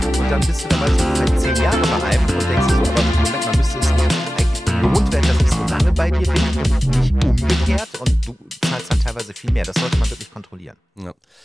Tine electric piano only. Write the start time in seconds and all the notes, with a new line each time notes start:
0.02 C4 D4 F4 A4
0.87 C4 D4 F4 A4
0.99 C4 D4 F4 G4
1.27 C4 D4 F4 A4
1.72 C4 D4 F4 A4
2.28 C4 D4 F4 A4
2.69 C4 D4 F4 A4